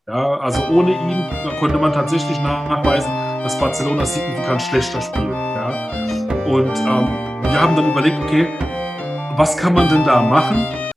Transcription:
0.50 1.27 C3 soft
0.50 1.34 C3 medium
0.50 1.64 C4 soft
0.50 1.65 D#4 soft
0.50 1.70 D#4 medium
0.50 1.65 G4 soft
0.50 0.71 G5 medium
0.54 frame drum medium
0.73 1.10 A5 medium
1.11 1.30 G5 medium
1.30 1.65 D#3 soft
1.30 1.70 D#3 soft
1.30 1.49 F5 medium
1.30 frame drum soft
1.50 1.69 D#5 medium
1.50 frame drum soft
1.66 2.80 D3 soft
1.66 2.02 A3 soft
1.66 2.04 D4 soft
1.66 2.06 D4 medium
1.66 2.09 D5 medium
1.66 frame drum medium
1.71 2.87 D3 medium
2.03 2.79 A3 soft
2.03 2.80 D4 soft
2.03 2.84 D4 medium
2.07 2.65 F5 medium
2.47 frame drum soft
2.66 frame drum soft
2.82 3.63 C3 medium
2.82 3.57 C3 medium
2.82 3.95 C4 soft
2.82 4.00 D#4 medium
2.82 3.95 D#4 soft
2.82 3.96 G4 soft
2.82 3.02 G5 loud
2.82 frame drum medium
3.03 3.40 A5 medium
3.41 3.60 G5 medium
3.59 3.99 D#3 medium
3.59 3.96 D#3 medium
3.59 3.89 F5 medium
3.59 frame drum soft
3.81 frame drum soft
3.88 3.99 D#5 medium
3.97 4.94 F3 medium
3.97 4.93 F3 soft
3.97 5.11 C4 soft
3.97 4.34 C4 medium
3.97 5.11 F4 soft
3.97 5.12 A4 soft
3.97 4.36 F5 medium
3.97 frame drum medium
4.37 4.58 D#4 medium
4.37 4.57 G5 medium
4.55 4.95 F4 medium
4.55 4.75 A5 medium
4.73 4.94 A#5 medium
4.73 frame drum soft
4.95 5.15 D#4 soft
4.95 5.03 A5 medium
4.95 frame drum soft
5.13 5.56 C3 medium
5.13 5.51 C3 soft
5.13 6.26 C4 soft
5.13 6.27 D#4 soft
5.13 5.94 D#4 medium
5.13 6.27 G4 soft
5.13 5.21 G5 medium
5.13 frame drum medium
5.32 5.70 A5 medium
5.55 5.91 A#2 medium
5.55 5.89 A#2 soft
5.71 5.90 G5 medium
5.90 6.29 A2 medium
5.90 6.27 A2 soft
5.90 6.70 C4 medium
5.90 6.08 F5 medium
5.90 frame drum soft
6.08 6.16 D#5 medium
6.08 frame drum soft
6.28 6.68 G2 medium
6.28 6.66 A#3 soft
6.28 6.66 D4 soft
6.28 6.65 G4 soft
6.28 6.66 D5 medium
6.28 frame drum medium
6.32 6.66 G2 medium
6.66 7.06 A2 medium
6.66 7.03 A2 medium
6.66 7.42 D4 soft
6.66 6.86 D4 medium
6.66 7.42 G4 soft
6.66 7.41 A#4 soft
6.66 7.24 G5 medium
6.86 7.43 D4 medium
7.06 7.47 A#2 medium
7.06 7.42 A#2 medium
7.06 frame drum medium
7.26 frame drum soft
7.42 7.84 C3 medium
7.42 8.18 C4 medium
7.42 7.81 D#4 medium
7.42 8.19 G4 medium
7.42 8.19 D#5 soft
7.42 7.64 G5 loud
7.42 frame drum medium
7.46 7.80 C3 medium
7.63 8.03 A5 medium
7.82 8.18 D3 soft
7.82 8.21 D3 medium
7.82 7.91 C4 medium
8.01 8.62 D4 medium
8.01 8.20 G5 medium
8.19 8.57 D#3 soft
8.19 8.60 D#3 medium
8.19 8.57 C4 soft
8.19 8.59 D#4 soft
8.19 8.59 G4 soft
8.19 8.61 D#5 medium
8.19 frame drum soft
8.41 frame drum soft
8.58 9.01 F3 medium
8.58 8.96 F3 soft
8.58 8.95 C4 soft
8.58 8.96 C4 soft
8.58 8.96 F4 soft
8.58 8.97 A4 soft
8.58 8.99 G5 medium
8.58 frame drum medium
8.96 9.35 D3 soft
8.96 9.39 D3 medium
8.96 9.36 C4 soft
8.96 9.17 C4 medium
8.96 9.74 F4 soft
8.96 9.75 A4 soft
8.96 9.38 F5 medium
9.18 9.59 D4 medium
9.39 9.74 D#3 soft
9.39 9.77 D#3 soft
9.39 frame drum soft
9.57 9.77 C4 soft
9.57 frame drum soft
9.74 10.89 C3 medium
9.74 10.92 C3 medium
9.74 10.88 C4 soft
9.74 10.88 D#4 medium
9.74 10.89 D#4 medium
9.74 10.89 G4 medium
9.74 9.97 G5 loud
9.74 frame drum medium
9.96 10.35 A5 medium
10.36 10.53 G5 medium
10.54 10.72 F5 medium
10.54 frame drum medium
10.73 10.92 D#5 medium
10.73 frame drum soft

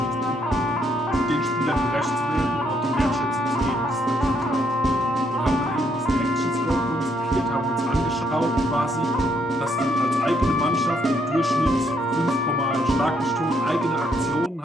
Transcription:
0.00 14.46 A#2 medium
0.00 0.43 C4 loud
0.21 snare medium
0.43 0.50 D#4 medium
0.43 0.46 F4 medium
0.50 0.77 D4 loud
0.50 concert bass drum medium
0.50 snare medium
0.67 snare soft
0.77 0.81 F4 medium
0.81 1.07 D#4 medium
0.81 snare medium
0.98 snare soft
1.07 1.68 F4 medium
1.07 1.11 G4 medium
1.13 concert bass drum soft
1.13 snare medium
1.30 snare medium
1.45 snare medium
1.60 snare medium
1.68 1.72 G4 loud
1.72 2.02 D4 loud
1.72 concert bass drum soft
1.72 snare medium
2.02 2.62 D4 medium
2.02 2.05 F4 medium
2.06 snare medium
2.22 snare soft
2.37 concert bass drum soft
2.37 snare medium
2.62 2.93 D#4 loud
2.62 2.66 F4 medium
2.68 snare soft
2.84 snare medium
2.93 3.06 D4 medium
2.93 2.97 F4 medium
2.99 concert bass drum medium
2.99 snare loud
3.06 3.12 C4 medium
3.12 3.55 D4 loud
3.30 snare soft
3.45 snare medium
3.55 3.68 A#3 medium
3.55 3.59 F4 medium
3.61 concert bass drum medium
3.61 snare loud
3.68 3.74 C4 medium
3.74 3.85 A#3 loud
3.85 3.90 D4 medium
3.90 4.21 C4 medium
3.90 snare soft
4.07 snare medium
4.21 4.28 D4 medium
4.21 concert bass drum medium
4.21 snare loud
4.28 4.35 C4 medium
4.35 4.42 D4 medium
4.35 snare soft
4.42 4.46 F4 medium
4.46 4.52 D4 medium
4.52 5.38 C4 medium
4.52 snare medium
4.69 snare soft
4.84 concert bass drum medium
4.84 snare medium
5.00 snare soft
5.15 snare medium
5.30 snare soft
5.38 5.45 D#4 medium
5.45 5.67 D4 loud
5.45 concert bass drum medium
5.45 snare loud
5.62 snare soft
5.67 5.71 G4 medium
5.71 5.76 F4 medium
5.76 6.06 D#4 medium
5.76 snare medium
5.93 snare soft
6.06 6.70 F4 loud
6.06 concert bass drum medium
6.06 snare loud
6.24 snare medium
6.39 snare medium
6.55 snare medium
6.70 9.15 A#3 medium
6.70 concert bass drum soft
6.70 snare medium
6.85 snare soft
7.00 snare medium
7.16 snare soft
7.31 concert bass drum medium
7.31 snare medium
7.62 snare soft
7.78 snare medium
7.94 concert bass drum medium
7.94 snare loud
8.26 snare soft
8.41 snare medium
8.57 concert bass drum medium
8.57 snare loud
8.72 snare soft
8.88 snare soft
9.03 snare medium
9.15 9.19 C5 medium
9.15 concert bass drum medium
9.15 snare medium
9.19 9.67 A#4 medium
9.50 snare medium
9.67 9.78 D5 medium
9.78 10.23 D5 medium
9.78 9.82 F5 medium
9.78 snare medium
9.96 snare medium
10.11 snare medium
10.23 10.28 F5 medium
10.23 snare medium
10.28 10.44 C5 medium
10.42 10.90 D5 loud
10.42 concert bass drum medium
10.42 snare medium
10.58 snare medium
10.73 snare medium
10.90 11.05 F5 medium
11.04 11.13 D#5 medium
11.04 snare loud
11.13 11.18 D5 medium
11.18 11.31 D#5 medium
11.31 11.66 D5 medium
11.31 11.35 F5 medium
11.51 snare medium
11.66 11.88 C5 loud
11.66 concert bass drum medium
11.66 snare medium
11.88 11.97 C5 medium
11.88 11.91 D5 medium
11.97 12.28 A#4 loud
12.12 snare medium
12.28 12.71 D5 medium
12.28 snare loud
12.58 snare soft
12.71 12.75 F5 medium
12.71 snare medium
12.75 12.90 C5 medium
12.89 13.02 A#4 loud
12.89 concert bass drum medium
12.89 snare loud
13.02 13.17 A#4 loud
13.02 13.05 C5 medium
13.17 13.21 G#4 medium
13.17 snare medium
13.21 13.36 A#4 loud
13.36 13.52 G#4 medium
13.50 13.70 C5 medium
13.50 snare medium
13.66 snare medium
13.70 13.82 C5 medium
13.70 13.74 D5 medium
13.81 14.02 A#4 loud
13.81 snare medium
13.97 snare medium
14.02 14.12 C5 medium
14.02 14.05 D5 medium
14.12 14.46 A#4 medium
14.12 concert bass drum soft
14.12 snare medium

